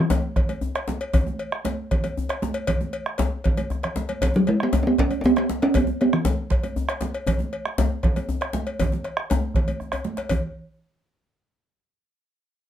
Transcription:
0.00 talking drum E3
0.10 cowbell, djembe slap, djembe tone, high conga, djembe bass
0.36 bombo rim, bombo low, cowbell, djembe slap, low conga
0.49 cowbell, djembe tone, high conga
0.61 djembe bass
0.75 bombo rim, cowbell, djembe slap
0.88 djembe slap, djembe tone, high conga
1.01 cowbell, djembe slap
1.13 bombo low, cowbell, low conga, djembe bass
1.26 high conga, djembe tone
1.39 cowbell
1.51 bombo rim, high conga
1.65 cowbell, djembe slap, high conga, djembe tone
1.91 bombo rim, bombo low, cowbell, low conga
2.04 cowbell, djembe tone, high conga
2.17 djembe bass
2.29 bombo rim, cowbell, djembe slap
2.42 djembe slap, high conga, djembe tone
2.54 cowbell, djembe slap
2.67 bombo low, cowbell, djembe slap, low conga, djembe bass
2.81 djembe tone, high conga
2.93 cowbell
3.06 bombo rim
3.18 bombo rim, cowbell, djembe slap, djembe tone, high conga, djembe bass
3.44 bombo low, cowbell, low conga
3.57 cowbell, djembe slap, djembe tone, high conga
3.70 bombo rim, djembe slap, high conga, djembe bass
3.83 bombo rim, cowbell, low conga
3.96 djembe slap, djembe tone, high conga
4.09 cowbell, djembe slap, high conga
4.21 bombo low, cowbell, djembe bass, low conga
4.34 talking drum F#3, djembe tone, high conga
4.47 talking drum G#3, cowbell
4.60 talking drum B3, bombo rim, high conga
4.73 cowbell, djembe slap, djembe tone, high conga, djembe bass
4.83 talking drum C#4
4.87 talking drum B3
4.98 talking drum C#4, bombo rim, bombo low, cowbell, low conga
5.11 cowbell, high conga, djembe tone
5.21 talking drum C#4, djembe bass
5.26 talking drum B3
5.36 talking drum B3, bombo rim, cowbell
5.49 djembe slap, high conga, djembe tone
5.62 talking drum C#4, cowbell, djembe slap
5.74 talking drum B3, bombo low, cowbell, low conga, djembe bass
5.87 djembe tone, high conga
6.01 talking drum B3, cowbell
6.13 talking drum E3, bombo rim
6.25 cowbell, djembe slap, djembe tone, high conga, djembe bass
6.50 bombo rim, bombo low, cowbell, djembe slap, low conga
6.63 cowbell, high conga, djembe tone
6.76 djembe bass
6.89 bombo rim, cowbell, djembe slap
7.01 djembe slap, djembe tone, high conga
7.14 cowbell, djembe slap
7.27 bombo low, cowbell, djembe bass, low conga
7.39 djembe tone, high conga
7.53 cowbell
7.65 bombo rim, high conga
7.78 cowbell, djembe slap, djembe tone, high conga, djembe bass
8.03 bombo rim, bombo low, cowbell, low conga
8.16 cowbell, djembe tone, high conga
8.29 djembe bass
8.41 bombo rim, cowbell, djembe slap
8.53 djembe slap, djembe tone, high conga
8.67 cowbell, djembe slap
8.79 bombo low, cowbell, high conga, djembe bass, low conga
8.92 djembe tone, high conga
9.04 bombo rim, cowbell
9.17 bombo rim, djembe slap
9.30 cowbell, djembe slap, high conga, djembe tone, djembe bass
9.54 bombo low, cowbell, low conga
9.68 cowbell, high conga, djembe bass
9.80 bombo rim, djembe bass
9.92 bombo rim, cowbell, djembe bass
10.04 djembe slap, high conga
10.17 bombo rim, cowbell, djembe slap, high conga
10.29 bombo low, cowbell, djembe bass, low conga

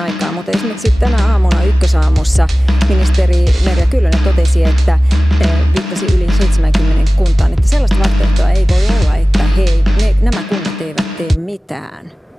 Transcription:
0.08 snare
0.21 snare, closed hi-hat
0.53 snare, closed hi-hat
0.85 sub bass C2, kick, closed hi-hat
1.05 snare
1.18 snare, closed hi-hat
1.51 snare, closed hi-hat
1.83 closed hi-hat
2.02 closed hi-hat
2.16 kick, closed hi-hat
2.35 kick
2.49 sub bass C2, closed hi-hat
2.68 snare
2.81 snare, closed hi-hat
3.01 snare
3.14 closed hi-hat
3.33 closed hi-hat
3.47 sub bass C2, kick, open hi-hat
3.66 snare
3.79 kick, closed hi-hat
4.12 snare, closed hi-hat
4.45 closed hi-hat
4.65 snare
4.78 closed hi-hat
5.11 sub bass D2, snare, closed hi-hat
5.31 snare
5.43 snare, closed hi-hat
5.76 snare, closed hi-hat
5.96 snare
6.08 sub bass G1, kick, closed hi-hat
6.28 snare
6.41 snare, closed hi-hat
6.74 snare, closed hi-hat
7.07 closed hi-hat
7.26 closed hi-hat
7.39 kick, closed hi-hat
7.58 kick
7.72 sub bass G1, closed hi-hat
7.91 snare
8.04 snare, closed hi-hat
8.23 snare
8.36 closed hi-hat
8.55 closed hi-hat
8.69 sub bass G1, kick, open hi-hat
8.89 snare
9.01 kick, closed hi-hat
9.34 snare, closed hi-hat
9.67 closed hi-hat
9.86 snare
9.99 closed hi-hat
10.32 snare, closed hi-hat
10.52 snare
10.65 snare, closed hi-hat
10.98 snare, closed hi-hat
11.30 sub bass B1, kick, closed hi-hat

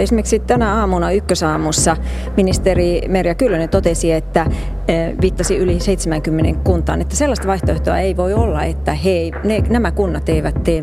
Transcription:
Already playing: 808-style bass B1
0.07 closed hi-hat
0.31 closed hi-hat
0.56 808-style bass B1, kick, closed hi-hat
0.80 closed hi-hat
1.05 closed hi-hat
1.17 808-style bass D#2
1.29 closed hi-hat
1.47 808-style bass B1
1.54 clap, closed hi-hat
1.78 808-style bass B1, kick
1.90 cross-stick
2.02 closed hi-hat
2.26 cross-stick, closed hi-hat
2.51 808-style bass F#1, kick, closed hi-hat
2.75 808-style bass F#1, kick, closed hi-hat
3.00 closed hi-hat
3.24 closed hi-hat
3.49 clap, closed hi-hat
3.73 808-style bass F#1, kick
3.85 cross-stick
3.97 closed hi-hat
4.22 closed hi-hat
4.46 808-style bass F#1, kick, closed hi-hat
4.70 closed hi-hat
4.95 closed hi-hat
5.19 808-style bass F#1, kick, closed hi-hat
5.27 closed hi-hat
5.36 closed hi-hat
5.44 clap, closed hi-hat
5.68 808-style bass F#1, kick
5.81 cross-stick
5.92 closed hi-hat
6.17 cross-stick, closed hi-hat
6.41 808-style bass C#2, kick, closed hi-hat
6.66 808-style bass C#2, kick, closed hi-hat
6.90 closed hi-hat
7.15 closed hi-hat
7.39 clap, closed hi-hat
7.63 808-style bass C#2, kick
7.76 cross-stick
7.88 closed hi-hat
8.12 closed hi-hat
8.36 808-style bass C#2, kick, closed hi-hat
8.61 closed hi-hat
8.85 closed hi-hat
8.97 808-style bass E2
9.10 closed hi-hat
9.28 808-style bass C#2
9.34 clap, closed hi-hat
9.58 808-style bass C#2, kick
9.71 cross-stick
9.83 closed hi-hat
10.07 cross-stick, closed hi-hat
10.31 808-style bass A1, kick, closed hi-hat
10.56 808-style bass A1, kick, closed hi-hat

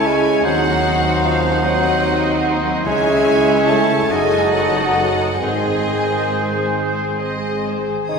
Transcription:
Already playing: double bass section C#2, cello section C#2, harp C#3 G#3 E4 G#4, french horn section C#4 E4, viola section C#4 E4, clarinet E4, violin section E4 G#5, oboe C#5, flute section G#5
0.04 bassoon G#3, harp C#4, violin section G#5
0.25 harp G#3
0.43 double bass section D#2, cello section D#2, harp D#3, bassoon F#3, french horn section C4 D#4, clarinet D#4, viola section D#4, violin section F#4 F#5, oboe C5, flute section F#5
0.65 harp F#3
0.84 harp C4
1.05 harp D#4
1.23 bassoon F3, harp F#4, violin section F5
1.44 harp D#4
1.64 bassoon F#3, french horn section C4 D#4, viola section C4 D#4, violin section F#4 D#5 F#5, harp F#4
1.85 harp D#4
2.04 harp F#4
2.25 harp D#4
2.44 harp C4
2.64 harp F#3
2.84 double bass section C#2, cello section C#2, harp C#3, timpani C#3, bassoon G#3, french horn section C#4 E4, viola section C#4 E4, clarinet G#4, violin section G#4 E5 G#5, oboe C#5, flute section E5
3.06 harp G#3
3.26 harp C#4
3.69 bassoon A3, harp G#4, violin section A5
3.90 harp E4
4.11 double bass section F#1, harp F#2, cello section F#2, bassoon G#3, french horn section D#4 A4, viola section D#4 F#4, clarinet A4, violin section A4 D#5 G#5, oboe D#5, flute section F#5
4.32 harp F#3
4.53 bassoon F#3, harp A3, violin section F#5
4.62 bassoon G#3
4.69 bassoon F#3
4.75 bassoon G#3, harp D#4
4.87 bassoon F#3
4.95 bassoon G#3, harp A3
5.03 bassoon F#3
5.42 double bass section G#1, harp G#2, cello section G#2, timpani G#2, bassoon D#3, viola section C4 G#4, french horn section C4 G#4, violin section G#4 D#5 G#5, clarinet G#4, oboe C5, flute section G#5
5.66 harp D#3
5.88 harp G#3
6.11 harp C4
6.32 harp G#4
6.54 harp C4
6.75 harp G#4, violin section C5
6.97 harp C4
7.20 harp G#4, violin section D#5
7.42 harp C4
7.65 harp G#3, violin section C5
7.88 harp D#3
8.09 cello section C#2, double bass section C#2, harp C#3, french horn section C#4 G#4, viola section C#4 G#4, bassoon D#4, violin section G#4 G#5 D#6, oboe C#5

